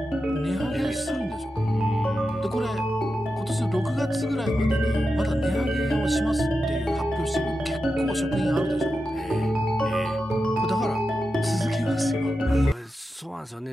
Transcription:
Already playing: D3 E3 E4
0.00 E5
0.12 C#4 D4 C#5, kendang slap, kendang low
0.24 A4
0.36 D5, kendang slap
0.48 C#5, kendang slap
0.60 D3 D4 D5, kendang low
0.72 C#5, kendang slap
0.85 D5, kendang high
0.96 C#5
1.07 D4 E4 E5, kendang slap, kendang high
1.21 G#5
1.32 A5, kendang slap
1.44 G#5, kendang slap
1.56 A2 A3 A4 A5, kendang high
1.68 G#5, kendang slap
1.81 A5, kendang slap, kendang low
1.92 G#5
2.04 D4 C#5 C#6, kendang slap, kendang low
2.17 D6
2.28 A5, kendang slap, kendang high
2.41 C#6, kendang slap
2.53 A3 A4 A5, kendang low
2.65 C#6, kendang slap
2.77 A5, kendang high
2.90 C#6
3.01 D4 G#4 G#5, kendang slap, kendang high
3.14 A5
3.26 E5, kendang slap, kendang high
3.37 G#5, kendang slap
3.49 A2 E3 E4 E5, kendang high
3.62 G#5, kendang slap
3.74 D5, kendang slap, kendang low
3.86 E5, kendang slap
3.98 C#4 D4 C#5, kendang slap, kendang low
4.10 D5
4.22 A4, kendang slap
4.34 C#5, kendang slap
4.46 A3 A4, kendang low
4.52 C#2
4.59 G#4, kendang slap
4.70 C#5, kendang high
4.83 A4
4.94 D4 D5, kendang slap, kendang high
5.07 E5
5.19 C#5, kendang slap
5.31 D5, kendang slap
5.43 C#3 C#4 C#5, kendang high
5.55 A4, kendang slap
5.67 C#5, kendang slap, kendang low
5.79 A4
5.90 D4 D5, kendang slap, kendang low
6.03 C#5
6.15 E5, kendang slap, kendang high
6.27 D5, kendang slap
6.39 E3 E4 E5, kendang low
6.51 D5, kendang slap
6.63 E5, kendang high
6.75 D5
6.87 D4 G#4 G#5, kendang slap, kendang high
6.99 A5
7.12 E5, kendang slap, kendang high
7.23 G#5, kendang slap
7.34 D3 E3 E4 E5, kendang high
7.47 G#5, kendang slap
7.60 D5, kendang slap, kendang low
7.71 E5
7.83 C#4 D4 C#5, kendang slap, kendang low
7.97 A4
8.08 D5, kendang slap
8.20 C#5, kendang slap
8.31 D3 D4 D5, kendang low
8.45 C#5, kendang slap
8.57 D5, kendang high
8.69 C#5
8.80 E4 E5, kendang slap, kendang high
8.94 G#5
9.06 A5, kendang slap
9.18 G#5, kendang slap
9.30 A2 A3 A4 A5, kendang high
9.43 G#5, kendang slap
9.55 A5, kendang slap, kendang low
9.67 G#5
9.80 D4 C#5 C#6, kendang slap, kendang low
9.93 D6
10.06 A5, kendang slap, kendang high
10.18 C#6, kendang slap
10.30 A3 A4 A5, kendang low
10.44 C#6, kendang slap
10.56 A5, kendang high
10.70 C#6
10.82 D4 G#4 G#5, kendang slap, kendang high
10.95 A5
11.09 E5, kendang slap, kendang high
11.21 G#5, kendang slap
11.34 A2 E3 E4 E5, kendang high
11.47 G#5, kendang slap
11.60 D5, kendang slap, kendang low
11.74 E5, kendang slap
11.86 C#4 D4 C#5, kendang slap, kendang low
12.01 D5
12.14 A4, kendang slap
12.27 C#5, kendang slap
12.40 C#4 C#5, kendang high
12.46 C#2
12.55 A4
12.67 G#4, kendang slap, kendang high

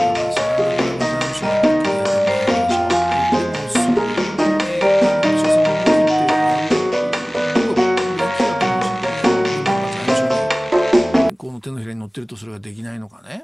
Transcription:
Already playing: F3 F4 A4 F5
0.15 C#2 D#5, high conga, high timbale, short guiro, maracas
0.36 C#3 C#4 C#5, high bongo, high conga, high timbale, long guiro, maracas
0.57 F3 F4 G#4, high bongo, high conga, maracas
0.79 C2, high bongo, low bongo, high conga, high timbale, low timbale, short guiro, maracas
1.00 D#3 D#4 D#5, high bongo, high conga, short guiro, maracas
1.21 high bongo, high conga, high timbale, long guiro, maracas
1.42 G3 G4 A#4 D#5, high conga, maracas
1.63 D#3 D#4 D#5, high bongo, high conga, high timbale, short guiro, maracas
1.84 G2 G3 G4 A#4 D5, high conga, high timbale, short guiro, maracas
2.05 high bongo, high conga, long guiro, maracas
2.26 G3 G4 A#4 C5, high conga, high timbale, maracas
2.47 F2 F5, high bongo, low bongo, high conga, high timbale, low timbale, short guiro, maracas
2.69 F3 F4 F5 G5, high conga, short guiro, maracas
2.90 F3 F4 F5 G#5, high bongo, high conga, high timbale, long guiro, maracas
3.11 high bongo, high conga, high timbale, maracas
3.32 G#3 G#4 C5, high bongo, high conga, short guiro, maracas
3.53 A#1, high conga, high timbale, short guiro, maracas
3.75 F3 F4 F5, high bongo, high conga, high timbale, long guiro, maracas
3.88 high conga
3.96 G#3 G#4 A#4, high bongo, maracas
4.17 D#2, high bongo, low bongo, low conga, high timbale, short guiro, maracas
4.31 low conga
4.38 D#3 D#4 D#5, high bongo, high timbale, short guiro, maracas
4.46 low conga
4.59 C5, high bongo, high conga, high timbale, long guiro, maracas
4.81 G3 G4 A#4 D5, high bongo, high conga, high timbale, maracas
5.01 G3 G4 A#4, high bongo, high conga, low timbale, short guiro, maracas
5.23 A#1 D#3 D#4 D#5, high bongo, high conga, low conga, high timbale, short guiro, maracas
5.44 D#5, high bongo, high conga, long guiro, maracas
5.65 G3 G4 A#4, high bongo, high conga, high timbale, maracas
5.86 G#1 D#3 D#4 D#5, high bongo, low bongo, high conga, high timbale, low timbale, short guiro, maracas
6.07 F#5, high conga, high timbale, short guiro, maracas
6.28 D#3 D#4 D#5, high bongo, high conga, high timbale, long guiro, maracas
6.49 high bongo, high conga, maracas
6.70 F#3 F#4 G#4, high bongo, high conga, high timbale, low timbale, short guiro, maracas
6.91 G1 B3 B4 D5, high bongo, high conga, short guiro, maracas
7.13 high bongo, high conga, high timbale, long guiro, maracas
7.34 G1 B3 B4 D5, high bongo, high conga, maracas
7.55 F#1, high bongo, low bongo, high conga, high timbale, low timbale, short guiro, maracas
7.76 F#3 F#4 F#5, high conga, short guiro, maracas
7.97 high bongo, high conga, high timbale, long guiro, maracas
8.18 A#3 A#4 C#5, high bongo, high conga, high timbale, maracas
8.40 A#3 A#4 C#5, high bongo, high conga, low timbale, short guiro, maracas
8.60 A#1 F#3 F#4 F#5, high bongo, high conga, low conga, high timbale, short guiro, maracas
8.81 high bongo, high conga, low conga, long guiro, maracas
9.03 A#3 A#4 C#5, high bongo, high conga, high timbale, maracas
9.23 A1 F#3 F#4 F#5, high bongo, low bongo, high conga, high timbale, low timbale, short guiro, maracas
9.45 high conga, high timbale, short guiro, maracas
9.66 G3 G4 G5, high bongo, high conga, high timbale, long guiro, maracas
9.87 high bongo, high conga, maracas
10.08 C4 C5 E5, high bongo, high conga, high timbale, low timbale, short guiro, maracas
10.30 D2 A3 A4 C5, high bongo, high conga, short guiro, maracas
10.51 high bongo, high conga, high timbale, long guiro, maracas
10.72 D2 A3 A4 C5, high bongo, high conga, high timbale, maracas
10.93 E2, high bongo, low bongo, high conga, high timbale, short guiro, maracas
11.14 E3 E4 E5, high conga, low timbale, short guiro, maracas

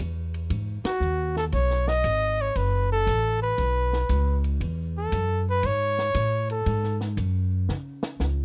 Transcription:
0.00 E2
0.34 ride
0.50 G#2, kick, ride
0.84 F#4, muted upright bass stroke, snare, ride
1.00 D#2, hi-hat pedal
1.36 A4, snare
1.52 B1 C#5, kick, ride
1.70 snare
1.88 D#5, snare
2.04 G#1, kick, hi-hat pedal, ride
2.41 C#5
2.55 F#1 B4, kick, ride
2.92 A4
3.07 A1, kick, hi-hat pedal, ride
3.42 B4
3.58 B1, kick, ride
3.93 snare
4.09 C#2, kick, hi-hat pedal, ride
4.44 ride
4.60 E2, kick, ride
4.97 A4
5.12 F#2, kick, hi-hat pedal, ride
5.50 B4
5.63 G#2 C#5, kick, ride
5.99 snare
6.14 A2, kick, hi-hat pedal, ride
6.50 A4, ride
6.66 G#2, kick, ride
6.84 snare
7.01 snare
7.17 F#2, kick, hi-hat pedal, ride
7.69 C#3, snare
8.03 snare
8.20 C#2, snare, hi-hat pedal

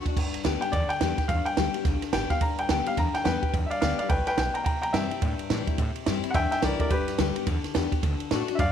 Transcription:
0.06 D4 F#4, muted upright bass stroke, kick, ride
0.16 G1 G2, kick, crash
0.34 B1, ride
0.44 D2 D3 G3 B3 G4, snare, ride
0.61 B3 G4 G5, muted upright bass stroke, ride
0.72 E2 D3 D5, kick, ride
0.89 G5, muted upright bass stroke, ride
1.01 E2 D3 G3 B3 G4, snare, ride
1.18 B3 G4, muted upright bass stroke, kick, snare, ride
1.28 E2 G2 F5, kick, ride
1.45 G5, muted upright bass stroke, ride
1.57 D2 D3 G3 B3 G4, snare, ride
1.74 B3 G4, muted upright bass stroke, ride
1.85 B1 D3, kick, snare, ride
2.02 muted upright bass stroke, snare, ride
2.12 G1 D3 G3 B3 G4 G5, snare, ride
2.30 B3 G4 F5, muted upright bass stroke, kick, snare, ride
2.41 G1 G2 A#5, kick, ride
2.58 B1 G5, ride
2.69 D2 D3 G3 B3 G4 G5, snare, ride
2.86 B3 G4 F5, muted upright bass stroke, ride
2.97 E2 D3 A#5, kick, snare, ride
3.14 G5, muted upright bass stroke, snare, ride
3.24 E2 D3 G3 B3 G4 B4 G5, snare, ride
3.42 B3 G4, muted upright bass stroke, kick, ride
3.53 E2 G2, kick, ride
3.66 D5 E5
3.70 F5, muted upright bass stroke, ride
3.81 D2 D3 G3 B3 G4 D5 F5, snare, ride
3.98 B3 G4 D5 F5, muted upright bass stroke, ride
4.09 B1 A2 B4 G5, kick, ride
4.27 B4 G5, muted upright bass stroke, snare, ride
4.37 B1 B2 B4 G5, snare, ride
4.54 G5 A#5, muted upright bass stroke, ride
4.64 C2 C3 G5 A#5, kick, ride
4.82 E2 G5 A#5, ride
4.93 G2 E3 G3 C4 E4 E5 G5, snare, ride
5.11 C4 E4, muted upright bass stroke, ride
5.22 G2 A2, kick, ride
5.39 muted upright bass stroke, ride
5.50 A2 E3 G3 C4 E4, snare, ride
5.67 C4 E4, muted upright bass stroke, kick, ride
5.78 A2 C3, kick, ride
5.96 muted upright bass stroke, ride
6.06 G2 E3 G3 C4 E4, snare, ride
6.24 C4 E4, muted upright bass stroke, ride
6.30 G2 F#5
6.34 E2 E5 G5, kick, snare, ride
6.51 E5 G5, muted upright bass stroke, snare, ride
6.62 C2 E3 G3 C4 E4 A#4 D5, snare, ride
6.79 C4 E4 A#4 D5, muted upright bass stroke, kick, ride
6.90 G1 G2 G4 B4, kick, ride
7.08 B1, snare, ride
7.18 D2 D3 G3 B3 G4, snare, ride
7.36 B3 G4, muted upright bass stroke, ride
7.47 E2 D3, kick, ride
7.64 muted upright bass stroke, snare, ride
7.74 E2 D3 G3 B3 G4, snare, ride
7.92 B3 G4, muted upright bass stroke, kick, ride
8.03 D2 D3, kick, ride
8.20 muted upright bass stroke, ride
8.31 A2 D3 A3 D4 F#4, snare, ride
8.48 D4 F#4, muted upright bass stroke, ride
8.55 E5, kick, ride
8.59 F#2 A2 D5 F5

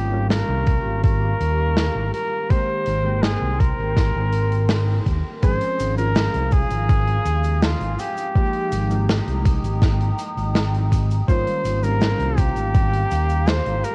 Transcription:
Already playing: G#1 D#3 G3 A#3 C#4 F4 G4 F5 C#6
0.10 D#3 G3 A#3 C#4 F4
0.30 A#4, snare, closed hi-hat
0.48 C2
0.66 kick, closed hi-hat
0.85 G#1
1.03 A#4, kick, closed hi-hat
1.40 D#2, closed hi-hat
1.77 snare, closed hi-hat
1.95 G#1
2.13 A#4, closed hi-hat
2.49 D#3 G#3 A#3 C4 G4 A#4 C5 G5 C6, kick, closed hi-hat
2.86 G#1, closed hi-hat
3.03 D#3 G#3 A#3 C4 G5
3.23 G#4, snare, closed hi-hat
3.42 C2
3.59 A#4, kick, closed hi-hat
3.78 G#1
3.96 kick, snare, closed hi-hat
4.15 G#1
4.32 closed hi-hat
4.52 closed hi-hat
4.69 snare, closed hi-hat
5.06 D#2, kick, closed hi-hat
5.42 G#1 F3 G#3 C4 C#4 G#4 C5 F5, kick, closed hi-hat, cabasa
5.61 closed hi-hat
5.79 G#1, closed hi-hat, cabasa
5.96 F3 G#3 C4 C#4 F4 A#4, closed hi-hat, cabasa
6.16 snare, closed hi-hat, cabasa
6.34 C2, closed hi-hat
6.52 G#4, kick, closed hi-hat, cabasa
6.70 G#1, closed hi-hat, cabasa
6.89 kick, closed hi-hat, cabasa
7.07 closed hi-hat
7.25 D#2, closed hi-hat, cabasa
7.44 closed hi-hat, cabasa
7.62 F4, snare, closed hi-hat, cabasa
7.80 G#1, closed hi-hat
7.99 G4, closed hi-hat, cabasa
8.17 closed hi-hat, cabasa
8.35 F3 G#3 A#3 D#4 G4 G5 A#5 D#6, kick, closed hi-hat, cabasa
8.53 closed hi-hat
8.72 G#1, closed hi-hat, cabasa
8.89 F3 G#3 A#3 D#4 G4, closed hi-hat, cabasa
9.09 snare, closed hi-hat, cabasa
9.27 C2, closed hi-hat
9.45 kick, closed hi-hat, cabasa
9.63 G#1, closed hi-hat, cabasa
9.81 kick, snare, closed hi-hat, cabasa
10.00 closed hi-hat
10.18 closed hi-hat, cabasa
10.37 G#1, closed hi-hat, cabasa
10.55 snare, closed hi-hat, cabasa
10.74 closed hi-hat
10.92 kick, closed hi-hat, cabasa
11.10 closed hi-hat, cabasa
11.28 G#1 D#3 G3 A#3 C#4 F4 G4 C5 F5 A#5, kick, closed hi-hat, cabasa
11.47 closed hi-hat
11.65 G#1, closed hi-hat, cabasa
11.82 D#3 G3 A#3 C#4 F4 A#4, closed hi-hat, cabasa
12.01 snare, closed hi-hat, cabasa
12.19 C2, closed hi-hat
12.38 G4, kick, closed hi-hat, cabasa
12.56 G#1, closed hi-hat, cabasa
12.74 kick, closed hi-hat, cabasa
12.93 closed hi-hat
13.11 D#2, closed hi-hat, cabasa
13.29 closed hi-hat, cabasa
13.46 C5, snare, closed hi-hat, cabasa
13.65 G#1, closed hi-hat
13.84 A#4, closed hi-hat, cabasa

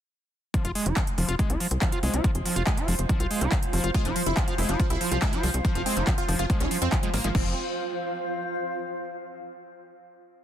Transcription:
0.54 F3 F4, kick, closed hi-hat
0.65 F1 F4, closed hi-hat
0.75 G#3, open hi-hat
0.86 F1 F4 C5, closed hi-hat
0.97 F3, kick, clap, closed hi-hat
1.07 closed hi-hat
1.18 F1 F3, open hi-hat
1.27 F1 F4 F5, closed hi-hat
1.39 G#3, kick, closed hi-hat
1.50 C2 F4, closed hi-hat
1.60 F3, open hi-hat
1.71 C2, closed hi-hat
1.82 F3, kick, clap, closed hi-hat
1.92 F4, closed hi-hat
2.03 C2 G#3, open hi-hat
2.14 C2 F4, closed hi-hat
2.24 F3, kick, closed hi-hat
2.35 F1, closed hi-hat
2.46 F3, open hi-hat
2.56 F1 F4, closed hi-hat
2.67 G#3, kick, clap, closed hi-hat
2.77 F4, closed hi-hat
2.88 F1 F3, open hi-hat
2.99 F1, closed hi-hat
3.09 F3, kick, closed hi-hat
3.20 C2 F4, closed hi-hat
3.31 G#3, open hi-hat
3.41 C2 F4, closed hi-hat
3.52 F3, kick, clap, closed hi-hat
3.63 closed hi-hat
3.73 F1 F3, open hi-hat
3.84 F1 F4, closed hi-hat
3.94 G#3 F4, kick, closed hi-hat
4.05 F1 F3 F4, closed hi-hat
4.16 F3, open hi-hat
4.26 F1 E4, closed hi-hat
4.37 F3, kick, clap, closed hi-hat
4.48 F3 F4, closed hi-hat
4.58 F1 G#3 E4, open hi-hat
4.69 F1 F3 F4, closed hi-hat
4.80 F3, kick, closed hi-hat
4.90 C2 E4, closed hi-hat
5.01 F3, open hi-hat
5.11 C2 F3 F4, closed hi-hat
5.22 G#3 E4, kick, clap, closed hi-hat
5.33 F3 F4, closed hi-hat
5.43 C2 F3, open hi-hat
5.54 C2, closed hi-hat
5.65 F3, kick, closed hi-hat
5.75 F1 F3 F4, closed hi-hat
5.86 G#3 C4, open hi-hat
5.97 F1 F3 F4, closed hi-hat
6.07 F3, kick, clap, closed hi-hat
6.18 F4, closed hi-hat
6.29 F1 F3, open hi-hat
6.39 F1 F4, closed hi-hat
6.50 F3 G#3, kick, closed hi-hat
6.60 C2 C#4 F4, closed hi-hat
6.71 F3, open hi-hat
6.82 F2 C4, closed hi-hat
6.92 F3, kick, clap, closed hi-hat
7.03 F3 G#3, closed hi-hat
7.14 G#1 F3 A#3, open hi-hat
7.24 G#1 F3 G#3, closed hi-hat
7.35 F1 F3 C4 F4, kick, crash
7.41 C5
7.48 F5

